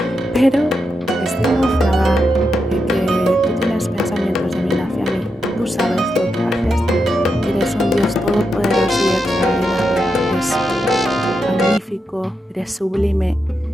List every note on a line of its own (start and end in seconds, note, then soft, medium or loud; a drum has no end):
0.00 0.48 A#1 medium
0.00 0.72 F3 medium
0.00 0.54 A#3 medium
0.00 0.54 C#4 medium
0.00 0.54 F4 medium
0.00 0.68 C5 medium
0.18 high timbale medium
0.36 high bongo medium
0.36 low timbale medium
0.54 1.04 F2 loud
0.54 0.72 A#3 medium
0.54 0.72 C#4 medium
0.54 0.71 F4 medium
0.54 high bongo soft
0.54 high timbale medium
0.71 1.07 F3 medium
0.71 1.08 C#4 medium
0.71 1.08 F4 medium
0.71 high bongo medium
0.71 high timbale medium
0.71 claves medium
0.90 high bongo soft
1.08 1.66 F2 loud
1.08 1.26 F#5 medium
1.08 muted nylon-string guitar stroke medium
1.08 high bongo medium
1.08 low bongo medium
1.08 high timbale medium
1.08 low timbale medium
1.26 1.44 A#3 medium
1.26 1.44 C#4 medium
1.26 1.43 F4 medium
1.26 1.44 E5 loud
1.26 high bongo soft
1.26 high timbale medium
1.26 claves medium
1.44 1.98 C3 medium
1.44 1.98 D#3 medium
1.44 1.99 A3 medium
1.44 1.98 C4 medium
1.44 1.99 F4 medium
1.44 1.62 F5 medium
1.44 high bongo medium
1.44 high timbale loud
1.62 1.80 D#5 medium
1.62 high bongo soft
1.62 high timbale medium
1.80 1.92 F5 loud
1.80 high bongo medium
1.80 low timbale medium
1.80 claves medium
1.93 2.05 F#5 loud
1.98 2.32 C2 medium
1.98 2.15 D#3 medium
1.98 2.15 A3 medium
1.98 2.16 C4 medium
1.98 2.16 F4 medium
2.05 2.56 C5 medium
2.16 2.52 D#3 soft
2.16 2.52 A3 medium
2.16 2.53 C4 medium
2.16 2.53 F4 medium
2.16 high bongo medium
2.16 low timbale medium
2.16 claves medium
2.35 2.51 C2 medium
2.35 high bongo soft
2.35 low timbale loud
2.52 3.38 A#1 medium
2.52 muted nylon-string guitar stroke medium
2.52 high bongo medium
2.52 low bongo medium
2.52 low timbale medium
2.71 2.88 D#3 medium
2.71 2.89 A3 medium
2.71 2.89 C4 medium
2.71 2.88 F4 medium
2.71 high bongo soft
2.71 low timbale loud
2.88 3.61 F3 medium
2.88 3.43 A#3 medium
2.88 3.43 C#4 medium
2.88 3.43 F4 medium
2.88 3.07 F5 medium
2.88 high bongo medium
2.88 high timbale medium
2.88 claves medium
3.08 3.25 D#5 loud
3.08 high timbale medium
3.26 3.44 C#5 medium
3.26 high bongo medium
3.26 low timbale medium
3.43 3.95 F2 medium
3.43 3.60 A#3 medium
3.43 3.61 C#4 medium
3.43 3.61 F4 medium
3.43 high bongo soft
3.43 high timbale medium
3.61 3.97 F3 medium
3.61 3.97 A#3 soft
3.61 3.97 C#4 medium
3.61 3.98 F4 medium
3.61 high bongo medium
3.61 high timbale medium
3.61 claves medium
3.81 high bongo soft
3.98 4.84 F2 medium
3.98 muted nylon-string guitar stroke medium
3.98 high bongo medium
3.98 low bongo medium
3.98 high timbale medium
3.98 low timbale medium
4.16 4.33 A#3 medium
4.16 4.34 C#4 medium
4.16 4.34 F4 medium
4.16 high bongo soft
4.16 high timbale medium
4.16 claves medium
4.33 4.88 C3 medium
4.33 4.88 D#3 medium
4.33 4.88 A3 medium
4.33 4.88 C4 medium
4.33 4.89 F4 medium
4.33 high bongo medium
4.53 high bongo soft
4.53 high timbale medium
4.70 high bongo medium
4.70 high timbale medium
4.70 low timbale medium
4.70 claves medium
4.89 5.23 C2 loud
4.89 5.05 D#3 medium
4.89 5.06 A3 medium
4.89 5.07 C4 medium
4.89 5.07 F4 medium
5.06 5.42 D#3 soft
5.06 5.43 A3 medium
5.06 5.44 F4 medium
5.06 high bongo medium
5.06 high timbale loud
5.06 claves medium
5.25 5.42 C2 medium
5.25 high bongo soft
5.43 6.01 A#1 medium
5.43 muted nylon-string guitar stroke medium
5.43 high bongo medium
5.43 low bongo medium
5.43 high timbale medium
5.43 low timbale medium
5.62 5.78 D#3 medium
5.62 5.79 A3 medium
5.62 5.80 C4 medium
5.62 5.79 F4 medium
5.62 high bongo soft
5.79 6.51 F3 medium
5.79 6.33 A#3 medium
5.79 6.34 C#4 medium
5.79 6.34 F4 medium
5.79 5.97 F5 loud
5.79 high bongo medium
5.79 high timbale medium
5.79 claves medium
5.98 6.16 D#5 medium
5.98 high timbale medium
6.15 6.27 C#5 loud
6.15 high bongo medium
6.15 low timbale medium
6.34 6.85 A#2 loud
6.34 6.51 A#3 medium
6.34 6.52 C#4 medium
6.34 6.52 F4 medium
6.34 high bongo soft
6.34 high timbale medium
6.52 6.88 C#4 medium
6.52 6.88 F4 medium
6.52 high bongo medium
6.52 high timbale medium
6.52 claves medium
6.71 6.88 A#4 medium
6.71 high bongo soft
6.88 7.74 F2 medium
6.88 7.06 C5 medium
6.88 muted nylon-string guitar stroke medium
6.88 high bongo medium
6.88 low bongo medium
6.88 high timbale medium
6.88 low timbale medium
7.06 7.24 A#3 medium
7.06 7.24 C#4 medium
7.06 7.24 F4 medium
7.06 7.25 D5 medium
7.06 high bongo soft
7.06 high timbale medium
7.06 claves medium
7.24 7.78 C3 medium
7.24 7.78 D#3 medium
7.24 7.79 A3 medium
7.24 7.79 C4 medium
7.24 7.78 F4 medium
7.24 7.43 D#5 medium
7.24 high bongo medium
7.43 7.61 E5 medium
7.43 high bongo soft
7.43 high timbale medium
7.61 7.79 F5 medium
7.61 high bongo medium
7.61 high timbale loud
7.61 low timbale medium
7.61 claves medium
7.79 8.13 C2 medium
7.79 7.96 D#3 medium
7.79 7.97 A3 medium
7.79 7.97 C4 medium
7.79 7.97 F4 medium
7.79 8.57 F5 loud
7.79 high bongo medium
7.92 high bongo medium
7.98 8.33 D#3 medium
7.98 8.33 A3 medium
7.98 8.33 C4 medium
7.98 8.34 F4 medium
7.98 high timbale loud
7.98 claves medium
8.03 low bongo loud
8.16 8.33 C2 medium
8.16 low bongo medium
8.28 low bongo loud
8.33 9.18 A#1 medium
8.33 muted nylon-string guitar stroke medium
8.33 high timbale medium
8.33 low timbale medium
8.41 low bongo medium
8.52 8.70 D#3 medium
8.52 8.70 A3 medium
8.52 8.70 C4 medium
8.52 8.69 F4 medium
8.52 low bongo medium
8.64 low bongo medium
8.70 9.43 F3 medium
8.70 9.24 A#3 medium
8.70 9.24 C#4 medium
8.70 9.24 F4 medium
8.70 8.88 A#4 medium
8.70 8.88 C#5 loud
8.70 cowbell loud
8.70 low agogo loud
8.70 claves medium
8.88 9.22 F4 medium
8.88 9.23 F4 medium
8.88 9.23 C5 loud
8.88 cowbell medium
9.06 cowbell medium
9.06 low timbale medium
9.06 low agogo medium
9.24 9.75 F2 loud
9.24 9.43 A#3 medium
9.24 9.42 C#4 medium
9.24 9.42 F4 medium
9.24 9.41 A#4 medium
9.24 9.60 A#4 medium
9.24 9.46 C#5 loud
9.24 cowbell medium
9.42 9.78 F3 soft
9.42 9.78 A#3 medium
9.42 9.78 C#4 medium
9.42 9.61 F4 medium
9.42 9.79 F4 medium
9.42 9.61 A#4 medium
9.42 cowbell loud
9.42 low agogo loud
9.42 claves medium
9.62 9.95 F4 medium
9.62 9.99 A#4 medium
9.62 9.96 C#5 medium
9.78 10.36 F2 medium
9.78 muted nylon-string guitar stroke medium
9.78 cowbell medium
9.78 low timbale medium
9.78 low agogo medium
9.96 10.15 A#3 medium
9.96 10.15 C#4 medium
9.96 10.14 F4 medium
9.96 10.15 F4 medium
9.96 10.33 F4 medium
9.96 10.35 A4 medium
9.96 cowbell medium
9.96 low agogo loud
9.96 claves medium
10.14 10.68 C3 medium
10.14 10.69 D#3 medium
10.14 10.68 A3 medium
10.14 10.50 C4 medium
10.14 10.68 C4 medium
10.14 10.68 F4 medium
10.14 cowbell loud
10.33 10.87 C4 medium
10.33 10.89 F4 loud
10.33 low agogo medium
10.51 10.69 D#4 medium
10.51 cowbell medium
10.51 low timbale medium
10.51 low agogo loud
10.51 claves medium
10.68 11.19 C2 loud
10.68 10.85 D#3 medium
10.68 10.86 A3 medium
10.68 10.86 C4 medium
10.68 10.86 F4 medium
10.68 11.05 F4 medium
10.68 cowbell medium
10.87 11.22 D#3 soft
10.87 11.22 A3 medium
10.87 11.23 C4 medium
10.87 11.06 F4 medium
10.87 11.08 A4 loud
10.87 cowbell loud
10.87 low agogo loud
10.87 claves medium
11.06 11.42 C4 medium
11.06 11.41 D#4 medium
11.06 11.42 F4 loud
11.23 11.78 A#1 loud
11.23 muted nylon-string guitar stroke medium
11.23 cowbell medium
11.23 low timbale medium
11.23 low agogo medium
11.41 11.58 D#3 medium
11.41 11.59 A3 medium
11.41 11.59 C4 medium
11.41 11.77 C#4 medium
11.41 11.59 F4 medium
11.41 low agogo medium
11.59 11.78 F3 medium
11.59 11.78 A#3 medium
11.59 11.78 C#4 medium
11.59 11.78 F4 medium
11.59 11.77 C#5 loud
11.59 11.78 F5 loud
11.59 cowbell loud
11.59 low agogo loud
11.59 claves medium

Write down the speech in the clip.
pero estoy confiada de que tú tienes pensamientos de bien hacia mí, tú sabes lo que haces, eres un Dios todopoderoso y extraordinario, eres magnífico, eres sublime